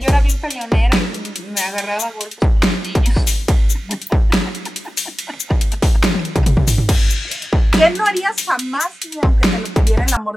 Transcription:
0.08 kick, closed hi-hat, ride
0.29 shaker
0.51 closed hi-hat, ride
0.61 closed hi-hat
0.72 kick
0.93 snare, closed hi-hat, ride
1.14 closed hi-hat
1.25 closed hi-hat
1.36 closed hi-hat, ride
1.57 open hi-hat, shaker
1.78 closed hi-hat, ride
1.99 shaker
2.21 closed hi-hat, ride
2.31 closed hi-hat
2.42 kick
2.63 snare, closed hi-hat, ride
2.85 closed hi-hat
2.95 kick, closed hi-hat
3.06 closed hi-hat, ride
3.16 kick
3.27 open hi-hat, shaker
3.48 kick, closed hi-hat, ride
3.70 shaker
3.91 closed hi-hat, ride
4.02 closed hi-hat
4.12 kick
4.33 snare, closed hi-hat, ride
4.55 closed hi-hat
4.65 closed hi-hat
4.76 closed hi-hat, ride
4.97 open hi-hat, shaker
5.19 closed hi-hat, ride
5.40 shaker
5.51 kick
5.61 closed hi-hat, ride
5.72 closed hi-hat
5.82 kick, open hi-hat
6.04 snare, closed hi-hat, high tom, ride
6.14 high tom
6.25 closed hi-hat
6.36 kick, closed hi-hat, mid tom
6.46 closed hi-hat, mid tom, ride
6.57 kick, mid tom
6.68 mid tom, open hi-hat, shaker
6.78 mid tom
6.89 kick, closed hi-hat, crash, ride
7.10 shaker
7.31 closed hi-hat, ride
7.42 closed hi-hat
7.53 kick
7.74 snare, closed hi-hat, ride
7.95 closed hi-hat
8.06 closed hi-hat
8.17 closed hi-hat, ride
8.38 open hi-hat, shaker
8.59 closed hi-hat, ride
8.80 shaker
9.02 closed hi-hat, ride
9.12 closed hi-hat
9.23 kick
9.44 snare, closed hi-hat, ride
9.65 closed hi-hat
9.76 kick, closed hi-hat
9.87 closed hi-hat, ride
9.97 kick
10.08 open hi-hat, shaker

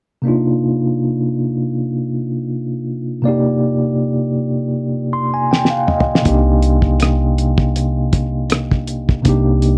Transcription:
0.22 C3 A#3 D4
0.27 D#4 F4
3.22 C3 A#3 D5
3.27 D#4 G4
5.13 C6
5.34 G#5
5.51 G5, snare
5.65 snare
5.70 F5
5.87 D#5, mid tom
6.00 floor tom
6.15 snare
6.22 C3 A#3 D4, kick, closed hi-hat
6.26 C2 D#4 G4
6.62 closed hi-hat
6.82 kick
7.00 cross-stick, closed hi-hat
7.38 closed hi-hat
7.58 kick
7.76 closed hi-hat
8.13 kick, closed hi-hat
8.50 cross-stick, closed hi-hat
8.72 kick
8.88 closed hi-hat
9.09 kick
9.22 C2 C3 A#3 D4, kick, closed hi-hat
9.27 D#4 G4
9.62 closed hi-hat

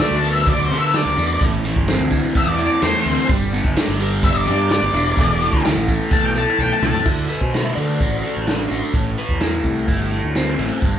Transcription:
Already playing: D3
0.00 F#3 A3 B3 F#4 D5, tambourine
0.11 D2
0.15 A5
0.23 A3 B3 F#4, open hi-hat, tambourine
0.33 E5
0.46 D3 F#3 A3 B3 F#4 D5, kick, open hi-hat, tambourine
0.58 D2
0.65 C5
0.70 D3 A3 B3 F#4, open hi-hat, tambourine
0.79 E5
0.93 D3 F#3 A3 B3 F#4 D5, snare, open hi-hat, tambourine
1.05 D2
1.17 E2 A3 B3 F#4, open hi-hat, tambourine
1.40 A1 A2 E3 B3 C4 E4, kick, open hi-hat
1.64 E3 B3 C4 E4, open hi-hat
1.76 G1, kick
1.87 E3 B3 C4 E4, snare, open hi-hat, tambourine
2.00 D2
2.10 B3 C4 E4, kick, open hi-hat, tambourine
2.35 A2 E3 A3 B3 C4 E4 E5, kick, open hi-hat, tambourine
2.47 E2 D5
2.58 B3 C4 E4 D5, open hi-hat, tambourine
2.82 E2 E3 A3 B3 C4 E4 C5, snare, open hi-hat, tambourine
3.05 D2 B3 C4 E4, open hi-hat, tambourine
3.29 G1 G2 D3 G3 B3 D4 G4, kick, open hi-hat
3.53 G3 B3 D4 G4, open hi-hat
3.64 G1, kick
3.75 G3 B3 D4 G4, snare, open hi-hat, tambourine
3.88 G1
3.99 G3 B3 D4 G4, open hi-hat, tambourine
4.22 G2 D3 G3 B3 D4 G4 E5, kick, open hi-hat, tambourine
4.35 G1 D5
4.45 G2 G3 B3 D4 G4 D5, open hi-hat, tambourine
4.69 G3 B3 D4 G4 D5, snare, open hi-hat, tambourine
4.82 G1
4.93 E1 G3 B3 D4 G4, open hi-hat, tambourine
5.17 E1 E2 B2 E3 A3 B3 A4, kick, open hi-hat, tambourine
5.40 E3 A3 B3 A4, open hi-hat, tambourine
5.53 D2, kick
5.64 E3 A3 B3 E4 A4, snare, open hi-hat, tambourine
5.76 A1
5.87 E3 A3 B3 A4, kick, open hi-hat, tambourine
6.11 E2 B2 E3 A3 B3 A4 A5, kick, open hi-hat, tambourine
6.24 B1 G5
6.35 E3 A3 B3 A4 A5, open hi-hat, tambourine
6.51 A5
6.59 B1 E3 A3 B3 A4 G5, kick, tambourine
6.73 A5
6.82 C2 E3 A3 B3 E4 A4 A5, mid tom, tambourine
6.94 floor tom
7.06 D2 D3 E4, kick, crash
7.28 A4 B4, open hi-hat
7.41 B2 C5, kick
7.54 F#4, snare, open hi-hat
7.65 E5
7.75 D3 A3 D5, open hi-hat
8.00 A1 F#4, kick, open hi-hat
8.23 A3, open hi-hat
8.37 A1
8.47 D4, snare, open hi-hat
8.70 A1 F#4, open hi-hat
8.93 A1 A2, kick, open hi-hat
9.18 B4, open hi-hat
9.29 E2, kick
9.40 E4, snare, open hi-hat
9.64 C2 A3, kick, open hi-hat
9.88 G1 E4, kick, open hi-hat
10.11 A3, open hi-hat
10.23 D2
10.35 C4, snare, open hi-hat
10.59 A1 E4, open hi-hat
10.82 G1 G2, kick, open hi-hat

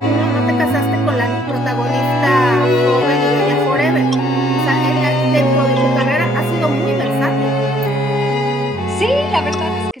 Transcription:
Already playing: A2 C#4 E4 F#5
0.30 B3 F#5
0.68 A2 C#4
1.08 E4 F#5
1.46 B2 D4 G#5
1.86 D4 E4
2.24 F#4 F#5
2.61 B4 E5
3.00 D3 D4 A4 F#5
3.40 G#4
3.78 C3 C4 G#5
4.18 C#4 F#4 A#5
4.58 D#4
4.96 C4 D#5
5.36 A#3 C#5 G#5
5.76 C5
6.18 B2 G#3 F5
6.58 C#4
7.00 C#3 A3 F#5
7.43 A4
7.85 G#3 G#4 B5
8.30 B3
8.76 F#2 A3 F#4 A5

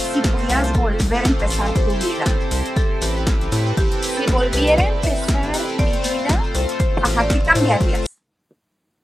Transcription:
Already playing: A3 C4 F4 A4 C5 F5 D6
0.14 closed hi-hat, shekere
0.24 A1, kick, snare, closed hi-hat, shekere
0.39 closed hi-hat, shekere
0.49 C2, open hi-hat, shekere
0.64 closed hi-hat, shekere
0.74 G1 A4, kick, closed hi-hat, shekere
0.99 C2, kick, snare, open hi-hat, shekere
1.14 A3 C4 F4 A4 C5, shekere
1.25 kick, snare, closed hi-hat, shekere
1.39 A1, closed hi-hat, shekere
1.50 open hi-hat, shekere
1.65 shekere
1.75 A1 C4 E4 G4 A4 C5 G5 B5, kick, closed hi-hat, shekere
1.90 closed hi-hat, shekere
2.01 open hi-hat, shekere
2.15 shekere
2.26 A1 A4, kick, snare, closed hi-hat, shekere
2.40 shekere
2.51 C2, open hi-hat, shekere
2.66 closed hi-hat, shekere
2.76 A4, kick, closed hi-hat, shekere
3.01 A1 C4 E4 G4 A4 B4, open hi-hat, shekere
3.16 shekere
3.27 kick, snare, closed hi-hat, shekere
3.41 closed hi-hat, shekere
3.52 A2 C4 E4 G4 A4 B4, open hi-hat, shekere
3.66 shekere
3.77 A1 C4 E4 G4 A4 B4, kick, closed hi-hat, shekere
3.92 closed hi-hat, shekere
4.03 open hi-hat, shekere
4.17 A4, shekere
4.28 A1, kick, snare, closed hi-hat, shekere
4.42 shekere
4.53 C2 B4, open hi-hat, shekere
4.67 closed hi-hat, shekere
4.78 G1 D5, kick, closed hi-hat, shekere
5.03 C4 E4 G4 A4 B4 E5, kick, open hi-hat, shekere
5.17 shekere
5.28 kick, snare, closed hi-hat, shekere
5.43 G1, closed hi-hat, shekere
5.54 C4 E4 G4 A4 B4, open hi-hat, shekere
5.68 shekere
5.78 A1 A3 C4 F4 A4 C5 D5 F5 C6, kick, closed hi-hat, shekere
5.93 closed hi-hat, shekere
6.04 open hi-hat, shekere
6.18 shekere
6.29 A1, kick, snare, closed hi-hat, shekere
6.44 shekere
6.55 C2 C5, open hi-hat, shekere
6.69 closed hi-hat, shekere
6.80 C5, kick, closed hi-hat, shekere
7.05 A1 A3 C4 F4 A4 C5, open hi-hat, shekere
7.19 D5, shekere
7.30 kick, snare, closed hi-hat, shekere
7.45 closed hi-hat, shekere
7.55 A2 A3 C4 F4 A4 C5, open hi-hat, shekere
7.70 shekere
7.80 A1 A3 C4 F4 A4 C5, kick, closed hi-hat, shekere
7.95 closed hi-hat, shekere

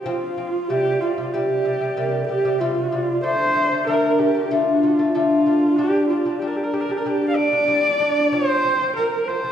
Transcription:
0.03 F3 C4 F4
0.38 F3 C4
0.68 C3 G3 G4
0.92 G4
0.99 C3 G3 F4
1.18 C3 G3
1.32 C3 G3 G4
1.65 C3 G3
1.80 C3 G3
1.95 C3 G3 A#4
2.27 C3 G3 G4
2.45 C3 G3
2.60 C3 G3 F4
2.92 C3 G3
3.21 D3 A3 C5
3.55 D3 A3
3.65 D5
3.69 D3 A3 C5
3.86 D3 A3 A#4
4.19 D3 A3 G4
4.34 D3 A3
4.49 D3 A3 F4
4.83 D3 A3
4.99 D3 A3
5.12 D3 A3 F4
5.46 D3 A3
5.76 G3 D4 G4
6.08 G3 D4 F4
6.25 G3 D4
6.39 G3 D4 G4
6.47 A#4
6.57 G4
6.64 A#4
6.73 G3 D4 G4
6.81 A#4
6.89 G3 D4 G4
6.97 A#4
7.04 G3 D4 G4
7.29 F5
7.36 G3 D4 D5
7.53 G3 D4
7.68 G3 D4
7.99 G3 D4 D5
8.31 F3 C4 C5
8.65 F3 C4
8.77 F3 C5
8.82 C4
8.93 A#4
8.97 F3 C4
9.26 F3 C4 C5
9.44 F3 C4

